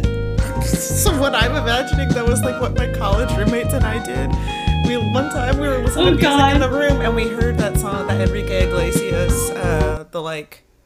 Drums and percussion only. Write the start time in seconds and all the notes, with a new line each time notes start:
0.03 kick, closed hi-hat
0.38 kick, closed hi-hat, muted conga
0.55 closed hi-hat, high conga
0.72 snare, closed hi-hat, muted conga
0.89 closed hi-hat, high conga
1.07 kick, open hi-hat, muted conga, low conga
1.23 snare, closed hi-hat
1.41 kick, closed hi-hat, muted conga
1.59 closed hi-hat
1.75 closed hi-hat, muted conga
1.92 kick, snare, closed hi-hat
2.09 snare, closed hi-hat, muted conga, high conga
2.27 kick, closed hi-hat, high conga
2.44 open hi-hat, muted conga, low conga
2.62 snare, closed hi-hat
2.78 kick, closed hi-hat
2.95 closed hi-hat
3.12 kick, closed hi-hat, muted conga
3.29 snare, closed hi-hat, high conga
3.46 snare, closed hi-hat, muted conga
3.64 closed hi-hat, high conga
3.81 kick, closed hi-hat, low conga
3.98 snare, closed hi-hat
4.15 closed hi-hat
4.32 kick, snare, closed hi-hat
4.49 closed hi-hat, muted conga
4.67 kick, snare, closed hi-hat
4.84 snare, closed hi-hat, muted conga, high conga
5.01 closed hi-hat, high conga
5.18 open hi-hat, low conga
5.36 closed hi-hat
5.51 kick, closed hi-hat, muted conga
5.70 closed hi-hat
5.86 kick, closed hi-hat, muted conga
6.04 closed hi-hat, high conga
6.20 snare, closed hi-hat, muted conga
6.38 high conga
6.55 kick, closed hi-hat, low conga
6.72 snare, closed hi-hat
6.89 kick, closed hi-hat, muted conga
7.06 closed hi-hat
7.23 closed hi-hat, muted conga
7.41 kick, snare, closed hi-hat
7.57 snare, closed hi-hat, muted conga, high conga
7.74 kick, closed hi-hat, high conga
7.92 open hi-hat, muted conga, low conga
8.10 snare, closed hi-hat
8.25 kick, closed hi-hat, muted conga
8.43 closed hi-hat
8.60 kick, closed hi-hat
8.77 snare, closed hi-hat, high conga
8.95 snare, closed hi-hat
9.11 closed hi-hat, high conga
9.29 kick, closed hi-hat, low conga
9.46 snare, closed hi-hat
9.63 closed hi-hat, muted conga
9.80 kick, snare, closed hi-hat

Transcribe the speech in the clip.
So what I'm imagining though is like what my college roommates and I did. We one time we were listening Oh, to music in the room and we heard that song that Enrique Iglesias, uh, the like,